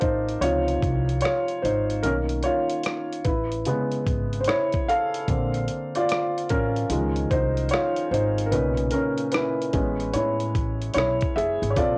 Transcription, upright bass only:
0.02 0.40 A1 medium
0.41 0.80 C#2 medium
0.82 1.21 C2 medium
1.64 2.02 G#1 medium
2.04 2.42 B1 medium
3.25 3.64 A1 medium
4.07 4.45 G#1 medium
5.28 5.66 A#1 loud
6.51 6.88 A1 medium
6.90 7.28 C#2 medium
7.31 7.69 C2 medium
8.11 8.50 G#1 medium
8.52 8.90 B1 medium
9.74 10.12 A1 loud
10.14 10.53 A2 medium
10.55 10.93 A1 medium
10.95 11.20 B1 medium
11.36 11.61 F#1 medium
11.62 11.76 G#1 medium
11.77 11.98 A#1 loud

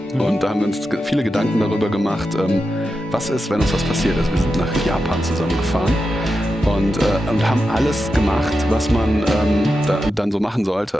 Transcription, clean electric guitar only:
3.58 4.35 E2 loud
3.58 4.36 B2 loud
3.58 4.01 E3 loud
3.58 3.98 G#3 loud
3.58 3.97 B3 loud
3.58 3.96 E4 loud
3.97 4.74 G#3 medium
3.97 4.73 B3 medium
3.97 4.72 E4 medium
4.01 4.74 E3 medium
4.73 5.50 E2 medium
4.73 5.50 B2 medium
4.73 5.10 E3 medium
4.73 5.11 G#3 medium
4.73 5.12 B3 medium
4.73 5.12 E4 medium
5.11 5.51 E3 medium
5.11 5.50 G#3 medium
5.11 5.49 B3 medium
5.11 5.48 E4 medium
5.49 5.86 E3 medium
5.49 5.85 G#3 medium
5.49 5.85 B3 medium
5.49 5.84 E4 medium
5.87 6.62 A2 loud
5.87 6.62 E3 loud
5.87 6.27 A3 loud
5.87 6.24 C#4 loud
5.87 6.23 E4 loud
6.24 7.02 A3 medium
6.24 7.00 C#4 medium
6.24 6.99 E4 medium
7.01 7.77 A2 medium
7.01 7.37 E3 medium
7.01 7.40 A3 medium
7.01 7.40 C#4 medium
7.01 7.41 E4 medium
7.39 8.11 E3 medium
7.39 7.78 A3 medium
7.39 7.76 C#4 medium
7.39 7.74 E4 medium
7.75 8.14 A3 medium
7.75 8.11 C#4 medium
7.75 8.11 E4 medium
8.13 8.89 D3 loud
8.13 8.54 A3 loud
8.13 8.51 D4 loud
8.13 8.50 F#4 loud
8.51 9.27 A3 medium
8.51 9.26 D4 medium
8.51 9.25 F#4 medium
9.26 9.62 D3 medium
9.26 9.63 A3 medium
9.26 9.64 D4 medium
9.26 9.65 F#4 loud
9.64 10.10 D3 medium
9.64 10.03 A3 medium
9.64 10.02 D4 medium
9.64 10.00 F#4 medium
10.01 10.10 A3 medium
10.01 10.10 D4 medium
10.01 10.10 F#4 medium

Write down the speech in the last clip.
Mhm. Und da haben wir uns viele Gedanken darüber gemacht, ähm, was ist, wenn uns was passiert. Also wir sind nach Japan zusammengefahren und, äh, und haben alles gemacht, was man ähm, da, dann so machen sollte.